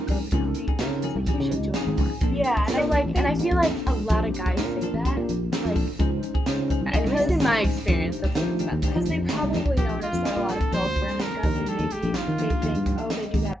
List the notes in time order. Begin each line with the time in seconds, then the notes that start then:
Already playing: C4 C#4 D#4 F4 A#4
0.08 F3 C4 D#4 G#4, kick, open hi-hat
0.22 muted clean electric guitar stroke
0.31 C#2 F3 C4 C#4 D#4 F4 G#4, kick, closed hi-hat
0.35 A#4
0.45 muted clean electric guitar stroke
0.54 muted clean electric guitar stroke, closed hi-hat
0.68 C4 D#4 G#4, muted fretless electric bass stroke, kick
0.79 C#3 C4 C#4 D#4 F4 A#4, muted clean electric guitar stroke, snare, closed hi-hat
1.02 F3 C4 D#4 G#4, closed hi-hat
1.16 C2, muted clean electric guitar stroke
1.26 F3 C4 C#4 D#4 F4 G4 G#4, kick, closed hi-hat
1.40 C#3, muted clean electric guitar stroke
1.51 C#2 D#5, muted clean electric guitar stroke, closed hi-hat
1.74 F3 C4 C#4 D#4 F4 G#4 F5, snare, closed hi-hat
1.87 G#1, muted clean electric guitar stroke
1.97 C#2 F3 C4 D#4 G#4 G#5, kick, open hi-hat
2.11 muted clean electric guitar stroke
2.21 A#1 F3 A#3 C4 D4 F4 A4, kick, closed hi-hat
2.35 muted clean electric guitar stroke
2.44 muted clean electric guitar stroke, closed hi-hat
2.57 C4 D4 A4, muted fretless electric bass stroke, kick
2.68 A#2 A#3 C4 D4 F4 A4, muted clean electric guitar stroke, snare, closed hi-hat
2.81 snare
2.92 F3 C4 D4 A4, kick, closed hi-hat
3.04 A1, muted clean electric guitar stroke
3.16 F3 A#3 C4 D4 F4 G4 A4, muted fretless electric bass stroke, kick, closed hi-hat
3.29 A1, muted clean electric guitar stroke
3.39 A#2, muted clean electric guitar stroke, closed hi-hat
3.51 F2, kick
3.63 F3 A#3 C4 D4 F4 A4, snare, closed hi-hat
3.76 muted clean electric guitar stroke, snare
3.87 F3 C4 D4 A4, kick, open hi-hat
4.00 muted clean electric guitar stroke
4.09 A#1 F3 A#3 C4 D4 F4 G4 A4, kick, closed hi-hat
4.24 muted clean electric guitar stroke
4.34 muted clean electric guitar stroke, closed hi-hat
4.46 C4 D4 A4, muted fretless electric bass stroke, kick
4.57 A#2 A#3 C4 D4 F4 A#4, muted clean electric guitar stroke, snare, closed hi-hat
4.81 F3 C4 D4 A4, closed hi-hat
4.94 A1, muted clean electric guitar stroke
5.05 F3 A#3 C4 D4 F4 G4 A4, kick, closed hi-hat
5.17 A#2, muted clean electric guitar stroke
5.29 A#1, muted clean electric guitar stroke, closed hi-hat
5.52 F3 A#3 C4 D4 F4 A4, snare, closed hi-hat
5.64 F2, muted clean electric guitar stroke, snare
5.75 A#1 F3 C4 D4 A4, kick, open hi-hat
5.87 muted clean electric guitar stroke, muted fretless electric bass stroke
5.99 C#2 F3 G#3 C4 C#4 D#4 F4 G#4 C5, kick, closed hi-hat
6.12 muted clean electric guitar stroke
6.23 muted clean electric guitar stroke, closed hi-hat
6.34 C4 D#4 G#4, muted fretless electric bass stroke, kick
6.46 C#3 G#3 C#4 D#4 F4 C5, muted clean electric guitar stroke, snare, closed hi-hat
6.70 F3 C4 D#4 G#4, kick, closed hi-hat
6.81 C2, muted clean electric guitar stroke
6.94 F3 G#3 C4 C#4 D#4 F4 G#4 D#5, muted fretless electric bass stroke, kick, closed hi-hat
7.06 C2, muted clean electric guitar stroke, snare
7.17 C#3, muted clean electric guitar stroke, closed hi-hat
7.29 G#1, kick
7.40 F3 G#3 C4 C#4 D#4 F4 G#4 C5, snare, closed hi-hat
7.53 muted clean electric guitar stroke, snare
7.64 F3 C4 D#4 G#4, kick, open hi-hat
7.76 muted clean electric guitar stroke, snare
7.88 F2 D#3 A3 D4 D#4 G4 C5, kick, closed hi-hat
8.01 muted clean electric guitar stroke
8.12 muted clean electric guitar stroke, closed hi-hat
8.24 A3 D4 G4, muted fretless electric bass stroke, kick, snare
8.35 F3 A3 D4 D#4 G4 C5, muted clean electric guitar stroke, snare, closed hi-hat
8.59 D#3 A3 D4 G4, closed hi-hat
8.72 D#2, muted clean electric guitar stroke
8.82 D#3 A3 D4 D#4 G4 C5, kick, closed hi-hat
8.96 F3, muted clean electric guitar stroke
9.06 F2, muted clean electric guitar stroke, closed hi-hat
9.29 D#3 A3 D4 D#4 G4, snare, closed hi-hat
9.33 D5
9.43 C2, muted clean electric guitar stroke
9.53 F2 D#3 A3 D4 G4, snare
9.66 muted clean electric guitar stroke, kick
9.77 A#1 F3 A#3 C4 D4 F4 G4 A4, kick, closed hi-hat
9.89 A#1, muted clean electric guitar stroke, closed hi-hat
10.01 F4, muted fretless electric bass stroke, muted clean electric guitar stroke, closed hi-hat
10.13 F2 A#3 C4 D4 F4 A4, closed hi-hat
10.25 A#3 C4 D4 F4 A#4, muted clean electric guitar stroke, snare, closed hi-hat
10.36 A#2
10.49 F3 C4 D4 A4, snare, closed hi-hat
10.61 muted clean electric guitar stroke, kick, closed hi-hat
10.72 A#1 F3 C4 D4 A4 C5, closed hi-hat
10.84 D2 A#3 C4 D4 F4 A4, closed hi-hat
10.96 muted clean electric guitar stroke, kick, closed hi-hat
11.08 C4 D4 A4, snare, closed hi-hat
11.19 F3 C4 D4 A4 A#4, snare, closed hi-hat
11.31 muted clean electric guitar stroke, closed hi-hat
11.43 D#2 F3 A#3 D4 D#4 G4, muted clean electric guitar stroke, kick, open hi-hat
11.55 A#3 D4 G4, closed hi-hat
11.66 F3 A#3 D4 G4 A4, closed hi-hat
11.79 D#2, muted clean electric guitar stroke, closed hi-hat
11.90 G4, muted clean electric guitar stroke, muted fretless electric bass stroke, closed hi-hat
12.02 A#1 F3 A#3 D4 D#4 G4, closed hi-hat
12.14 F4, muted clean electric guitar stroke, snare, closed hi-hat
12.28 D#3
12.38 F3 A#3 D4 D#4 G4, closed hi-hat
12.50 kick, closed hi-hat
12.61 D#2 F3 A#3 D4 G4, closed hi-hat
12.74 G2, muted clean electric guitar stroke, closed hi-hat
12.86 G5, muted clean electric guitar stroke, kick, closed hi-hat
12.97 A#3 D4 G4 F5, closed hi-hat
13.10 F3 A#3 D4 G4 D#5, snare, closed hi-hat
13.22 muted clean electric guitar stroke, closed hi-hat
13.33 G#1 G#3 A#3 C4 D#4 G4, muted clean electric guitar stroke, kick, open hi-hat
13.45 A#3 C4 G4, closed hi-hat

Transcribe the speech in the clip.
good without makeup." He was like, "You should do it more." Yeah, and so I like, think and I feel like a lot of guys say that, like, at least in my experience, that's what it's been like. Because they probably notice that a lot of girls wear makeup, and maybe they think, oh, they do that